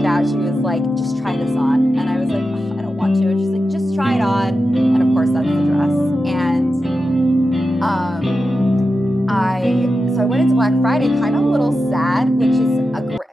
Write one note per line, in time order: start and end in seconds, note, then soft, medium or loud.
0.00 1.24 D3 medium
0.00 1.26 A3 medium
0.00 1.27 C4 medium
0.00 0.57 D4 loud
0.00 1.27 F4 loud
0.55 1.25 C4 loud
1.25 1.93 D3 medium
1.25 1.95 A3 medium
1.25 2.26 C4 loud
1.25 1.96 C4 medium
1.25 1.96 F4 medium
1.94 2.30 D3 medium
1.94 2.30 A3 medium
1.94 2.28 C4 medium
1.94 2.29 F4 medium
2.29 3.01 A2 medium
2.29 3.01 G3 medium
2.29 3.00 C4 medium
2.29 2.98 E4 medium
2.99 4.02 G3 loud
2.99 4.05 G3 soft
2.99 4.76 C4 soft
2.99 4.04 E4 soft
4.03 4.72 A2 medium
4.03 4.75 G3 medium
4.03 4.75 B3 loud
4.03 4.75 E4 medium
4.73 5.42 A2 medium
4.73 5.44 G3 medium
4.73 5.44 C4 loud
4.73 5.45 C4 medium
4.73 5.45 E4 medium
5.42 6.81 G2 medium
5.42 6.83 F3 medium
5.42 6.84 C4 medium
5.42 6.15 D4 loud
5.47 6.84 D4 medium
6.14 6.83 C4 loud
6.83 7.51 G2 medium
6.83 7.52 F3 medium
6.83 7.84 C4 loud
6.83 7.53 C4 medium
6.83 7.54 D4 medium
7.52 8.22 G2 medium
7.52 8.23 F3 medium
7.52 8.24 C4 medium
7.52 8.24 D4 medium
8.21 9.61 C3 medium
8.21 9.62 G3 loud
8.21 9.63 B3 loud
8.26 9.64 E4 loud
8.59 9.24 G3 loud
9.30 9.44 A3 medium
9.62 10.29 C3 medium
9.62 10.30 G3 medium
9.62 10.29 B3 loud
9.62 10.33 B3 medium
9.62 10.32 E4 medium
10.30 10.99 C3 medium
10.30 11.02 G3 medium
10.30 10.65 C4 loud
10.30 11.03 E4 medium
10.68 11.00 C4 loud
11.00 12.39 D3 medium
11.00 12.41 A3 medium
11.00 12.43 C4 medium
11.00 11.74 D4 loud
11.05 12.42 F4 medium
11.72 12.42 C4 loud
12.40 13.08 D3 medium
12.40 13.11 A3 medium
12.40 13.18 C4 loud
12.40 13.11 C4 medium
12.40 13.12 F4 medium
13.10 13.18 D3 medium
13.10 13.18 A3 medium
13.10 13.18 C4 medium
13.10 13.18 F4 medium